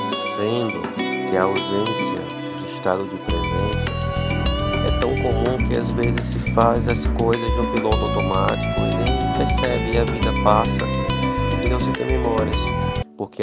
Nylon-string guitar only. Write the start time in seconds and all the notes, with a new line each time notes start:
Already playing: A2 B3 C#4 E4 G4
0.96 G3 B3 C4 D4
1.01 E4
1.98 G3 B3 C4 D4 A4
3.28 G3 B3 D4 E4 F#4
4.29 G3 B3 D4 E4 F#4
4.42 G3 B3 D4
4.46 E4 G4
5.57 A3 B3 C#4 D4
5.62 E4
6.60 A3 B3 C#4 D4 B4
6.87 A3 B3 D4
6.93 F#4
7.60 A3 B3 C#4 D4 B4
7.90 G3 B3 C#4 E4 F#4
8.91 G3 B3 C#4 E4 F#4
9.04 G3 B3 C#4 E4
9.09 G4
10.19 G3 C4 D4 E4
10.24 A4
11.21 G3 C4 D4 E4 D5
11.50 G3 C4 D4 E4 B4
11.79 G3 C4 D4 E4 C5
12.22 G3 C4 D4 E4 C5
12.51 G3 B3 D4 E4 F#4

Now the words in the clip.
sendo, que a ausência do estado de presença, é tão comum que às vezes se faz as coisas no piloto automático e nem percebe e a vida passa e não se tem memórias, porque